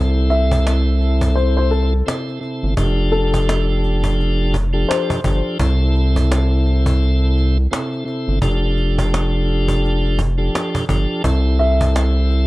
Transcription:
0.00 2.03 C2 loud
0.00 1.93 C3 medium
0.00 1.93 C4 medium
0.00 1.93 E4 medium
0.00 1.94 A4 loud
0.30 1.32 E5 medium
0.30 cajon slap soft
0.52 cajon bass medium
0.67 cajon slap loud
1.01 cajon slap soft
1.21 cajon bass medium
1.35 1.55 C5 medium
1.35 cajon slap medium
1.57 1.70 C5 medium
1.71 2.03 A4 medium
1.71 cajon slap soft
2.06 2.39 C3 medium
2.06 2.39 C4 medium
2.06 2.40 E4 medium
2.06 2.40 A4 medium
2.06 cajon slap loud
2.28 cajon slap soft
2.40 2.74 C3 medium
2.40 2.74 C4 medium
2.40 2.74 E4 medium
2.40 2.74 A4 medium
2.40 cajon slap soft
2.63 2.75 G1 medium
2.77 4.85 F1 loud
2.77 4.56 F3 medium
2.77 4.56 D4 medium
2.77 4.57 G4 medium
2.77 4.57 A4 loud
2.77 cajon bass loud
3.12 4.35 A4 medium
3.12 cajon slap soft
3.34 cajon bass medium
3.49 cajon slap loud
3.84 cajon slap soft
4.04 cajon bass medium
4.20 cajon slap medium
4.54 cajon bass medium
4.73 5.20 F3 medium
4.73 5.20 D4 medium
4.73 5.20 G4 medium
4.73 5.20 A4 loud
4.89 5.20 C5 medium
4.89 cajon slap loud
5.10 cajon bass loud
5.24 5.42 G1 medium
5.24 5.57 F3 medium
5.24 5.58 D4 medium
5.24 5.58 G4 medium
5.24 5.58 A4 medium
5.24 cajon bass loud
5.59 7.67 C2 loud
5.59 7.58 C3 medium
5.59 7.58 C4 medium
5.59 7.58 E4 medium
5.59 7.58 A4 loud
5.59 cajon bass loud
5.95 cajon slap soft
6.16 cajon bass medium
6.32 cajon slap loud
6.66 cajon slap soft
6.86 cajon bass medium
7.03 cajon slap soft
7.38 cajon slap soft
7.71 8.04 C3 medium
7.71 8.04 C4 medium
7.71 8.04 E4 medium
7.71 8.04 A4 medium
7.71 cajon slap loud
7.93 cajon slap soft
8.05 8.39 C3 medium
8.05 8.39 C4 medium
8.05 8.39 E4 medium
8.05 8.39 A4 medium
8.05 cajon slap soft
8.28 8.40 G1 medium
8.42 10.50 F1 loud
8.42 10.21 F3 medium
8.42 10.21 D4 medium
8.42 10.21 G4 medium
8.42 10.21 A4 loud
8.42 cajon bass loud
8.78 cajon slap soft
8.99 cajon bass medium
9.14 cajon slap loud
9.49 cajon slap soft
9.68 cajon bass medium
9.85 cajon slap medium
10.05 cajon slap soft
10.19 cajon bass medium
10.38 10.85 F3 medium
10.38 10.85 D4 medium
10.38 10.85 G4 medium
10.38 10.85 A4 loud
10.55 cajon slap loud
10.75 cajon bass loud
10.89 11.06 G1 medium
10.89 11.22 F3 medium
10.89 11.22 D4 medium
10.89 11.23 G4 medium
10.89 11.23 A4 medium
10.89 cajon bass loud
11.24 12.47 C2 loud
11.24 12.47 C3 medium
11.24 12.47 C4 medium
11.24 12.47 E4 medium
11.24 12.47 A4 loud
11.24 cajon bass loud
11.59 12.47 E5 medium
11.59 cajon slap soft
11.81 cajon bass medium
11.96 cajon slap loud
12.31 cajon slap soft

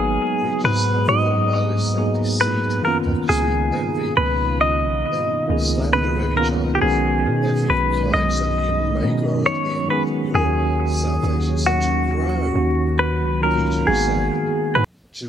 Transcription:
0.00 0.18 G#1 loud
0.00 0.87 F#3 medium
0.00 2.82 G#3 medium
0.00 0.88 A#3 medium
0.00 0.89 B3 medium
0.00 0.89 D#4 medium
0.00 2.82 F#4 medium
0.00 0.61 G#4 medium
0.00 0.90 G#4 medium
0.00 2.82 G#4 medium
0.00 6.78 A#5 medium
0.64 1.06 G#2 loud
0.64 1.08 B4 medium
1.08 2.80 G#2 loud
1.08 2.37 D#5 loud
1.94 2.51 F#3 medium
1.94 2.52 A#3 medium
1.94 2.53 B3 medium
1.94 2.53 D#4 medium
1.99 2.54 G#4 medium
2.41 2.84 B4 medium
2.82 8.54 B2 medium
2.82 6.78 C#3 medium
2.82 4.25 D#3 medium
2.82 4.25 A#3 medium
2.82 4.26 B3 medium
2.82 4.26 C#4 medium
2.82 10.31 D#4 medium
2.82 6.78 F4 medium
2.82 2.97 A#4 medium
2.87 4.27 F4 medium
3.29 3.71 C#2 loud
3.29 4.13 G#4 medium
4.17 4.85 C#2 loud
4.17 4.60 B4 medium
4.61 5.89 D#5 loud
4.83 5.04 B1 medium
5.47 6.78 C#2 loud
5.47 6.05 D#3 medium
5.47 6.05 A#3 medium
5.47 6.06 B3 medium
5.47 6.06 C#4 medium
5.52 6.07 G#4 medium
5.93 6.34 B4 medium
6.35 6.65 D#3 medium
6.35 6.65 A#3 medium
6.35 6.66 B3 medium
6.35 6.66 C#4 medium
6.35 6.47 A#4 medium
6.40 6.67 F4 medium
6.75 6.81 G4 medium
6.79 7.27 B1 loud
6.79 7.93 D#3 medium
6.79 7.94 G#3 medium
6.79 10.31 G#3 medium
6.79 7.94 B3 medium
6.79 7.95 C#4 medium
6.79 7.72 G#4 medium
6.84 7.95 F#4 medium
7.26 7.68 B2 loud
7.70 8.12 B1 loud
7.70 8.13 B4 medium
8.14 9.03 B1 loud
8.14 9.42 D#5 loud
8.58 13.84 F#3 medium
9.00 9.44 B2 loud
9.00 9.58 D#3 medium
9.00 9.58 G#3 medium
9.00 9.59 B3 medium
9.00 9.59 C#4 medium
9.05 9.60 D#4 medium
9.46 9.90 C#5 medium
9.88 10.18 D#3 medium
9.88 10.18 G#3 medium
9.88 10.19 B3 medium
9.88 10.19 C#4 medium
9.88 10.02 B4 medium
9.93 10.20 G#4 medium
10.32 11.19 D#2 loud
10.32 11.46 D#3 medium
10.32 13.84 D#3 medium
10.32 11.47 F#3 medium
10.32 11.47 A#3 medium
10.32 13.84 C#4 medium
10.32 11.48 C#4 medium
10.32 13.84 F#4 medium
10.32 11.63 G#4 medium
10.37 10.42 F4 medium
10.43 11.52 F#4 medium
11.23 12.51 D#2 loud
11.66 13.03 F#4 medium
12.53 13.23 D#2 loud
12.53 13.10 D#3 medium
12.53 13.11 F#3 medium
12.53 13.11 A#3 medium
12.53 13.12 C#4 medium
12.57 13.13 F#4 medium
12.99 13.43 B4 medium
13.21 13.84 C#2 loud
13.41 13.70 D#3 medium
13.41 13.71 F#3 medium
13.41 13.72 A#3 medium
13.41 13.72 C#4 medium
13.41 13.89 A#4 medium
13.46 13.73 F4 medium
13.85 14.30 G#1 loud
13.85 14.85 D#3 medium
13.85 14.85 G#3 medium
13.85 14.85 A#3 medium
13.85 14.85 B3 medium
13.85 14.85 F#4 medium
13.85 14.78 G#4 medium
13.85 14.85 G#4 medium
13.85 14.85 A#5 medium
13.90 14.85 F#4 medium
14.75 14.85 G#2 loud
14.75 14.85 B4 medium
14.75 14.85 G#5 medium

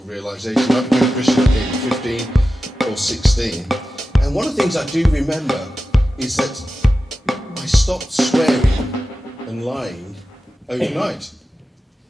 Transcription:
0.56 snare medium
0.70 snare medium
0.92 snare medium
1.01 snare medium
1.28 snare loud
1.38 snare medium
1.46 kick loud
1.46 crash medium
1.73 closed hi-hat medium
1.91 cross-stick loud
2.19 closed hi-hat medium
2.36 kick loud
2.63 closed hi-hat loud
2.81 cross-stick loud
3.08 closed hi-hat medium
3.25 kick medium
3.52 closed hi-hat medium
3.71 cross-stick loud
3.98 closed hi-hat loud
4.15 kick loud
4.43 closed hi-hat loud
4.60 cross-stick loud
4.88 closed hi-hat medium
5.05 kick loud
5.32 closed hi-hat medium
5.49 cross-stick loud
5.77 closed hi-hat medium
5.94 kick loud
6.22 closed hi-hat loud
6.39 cross-stick loud
6.67 open hi-hat medium
6.85 kick loud
6.85 hi-hat pedal medium
7.11 closed hi-hat medium
7.29 cross-stick loud
7.57 closed hi-hat medium
7.74 kick loud
8.01 closed hi-hat medium
8.19 snare medium
8.34 snare medium
8.48 snare medium
8.64 kick loud
8.64 crash medium

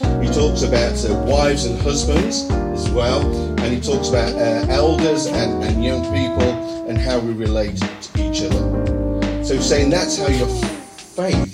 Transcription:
0.03 1.98 B1 loud
0.03 0.18 A#3 medium
0.03 0.29 A#3 medium
0.03 0.18 C#4 medium
0.03 0.19 D#4 medium
0.03 0.19 F#4 medium
0.03 kick loud
0.03 closed hi-hat loud
0.25 0.80 A#3 medium
0.25 0.42 B3 medium
0.25 0.81 C#4 medium
0.25 0.81 D#4 medium
0.25 0.82 F4 medium
0.38 0.77 F#3 medium
0.38 kick medium
0.38 shaker soft
0.75 1.13 G#3 medium
0.75 snare loud
0.75 closed hi-hat medium
1.08 1.35 F#3 medium
1.08 2.05 A#3 medium
1.08 2.06 C#4 medium
1.08 2.06 D#4 medium
1.08 2.06 F#4 medium
1.08 shaker soft
1.31 1.49 G#3 medium
1.31 kick medium
1.45 1.85 F#3 medium
1.45 snare soft
1.45 closed hi-hat medium
1.80 2.07 A#3 medium
1.80 kick medium
1.80 shaker soft
2.03 2.15 C#2 medium
2.03 2.20 B3 medium
2.16 2.53 C#4 medium
2.16 snare loud
2.16 closed hi-hat medium
2.49 4.23 D#2 loud
2.49 2.94 G3 medium
2.49 2.95 A#3 medium
2.49 2.95 D4 medium
2.49 2.96 F4 medium
2.49 kick loud
2.49 closed hi-hat medium
2.49 shaker medium
2.86 kick loud
2.86 closed hi-hat loud
3.07 3.63 G3 medium
3.07 3.63 A#3 medium
3.07 3.63 D4 medium
3.07 3.64 F4 medium
3.20 3.48 A#3 medium
3.20 kick medium
3.20 shaker medium
3.46 3.61 A3 medium
3.58 3.80 G3 medium
3.58 snare loud
3.58 closed hi-hat medium
3.81 3.96 A3 medium
3.91 4.88 G3 medium
3.91 4.88 A#3 medium
3.91 4.33 A#3 medium
3.91 4.88 D4 medium
3.91 4.89 G4 medium
3.91 snare soft
3.91 shaker soft
4.13 kick medium
4.27 closed hi-hat medium
4.32 4.68 D4 loud
4.63 4.95 D#2 medium
4.63 5.03 F4 loud
4.63 kick medium
4.63 shaker soft
4.98 5.26 D#4 loud
4.98 snare loud
4.98 closed hi-hat medium
5.25 5.39 D4 medium
5.32 6.00 E2 medium
5.32 5.68 F#3 medium
5.32 5.69 G#3 medium
5.32 5.69 B3 medium
5.32 5.69 D#4 medium
5.32 closed hi-hat medium
5.32 shaker medium
5.37 5.70 F#4 loud
5.69 kick loud
5.69 closed hi-hat loud
5.74 7.44 E4 loud
6.03 closed hi-hat soft
6.03 shaker soft
6.40 snare loud
6.40 closed hi-hat medium
6.75 shaker soft
6.96 kick medium
7.11 snare soft
7.11 closed hi-hat medium
7.46 kick loud
7.46 shaker soft
7.67 7.79 F#2 medium
7.81 snare loud
7.81 closed hi-hat medium
8.15 8.54 D#4 medium
8.15 kick loud
8.15 closed hi-hat medium
8.15 shaker medium
8.39 8.50 D#2 medium
8.50 9.88 G#1 loud
8.50 8.65 D#3 medium
8.50 8.65 G3 medium
8.50 8.66 A#3 medium
8.50 8.66 C4 medium
8.50 9.59 D4 medium
8.50 kick loud
8.50 closed hi-hat loud
8.72 9.27 D#3 medium
8.72 9.28 G3 medium
8.72 9.28 A#3 medium
8.72 9.28 C4 medium
8.86 kick medium
8.86 shaker soft
9.22 snare loud
9.22 closed hi-hat medium
9.55 10.52 D#3 medium
9.55 10.52 G3 medium
9.55 10.53 A#3 medium
9.55 9.94 C4 medium
9.55 10.53 D4 medium
9.55 snare soft
9.55 shaker soft
9.78 kick medium
9.91 10.16 D#4 loud
9.91 closed hi-hat medium
10.17 10.83 G4 medium
10.27 10.60 A#1 medium
10.27 kick medium
10.27 shaker soft
10.62 snare loud
10.62 closed hi-hat medium
10.98 closed hi-hat medium
10.98 shaker medium
11.32 11.44 B1 loud
11.32 11.44 D#3 medium
11.32 11.44 F#3 medium
11.32 11.44 A#3 medium
11.32 11.44 C#4 medium
11.32 kick loud
11.32 closed hi-hat loud

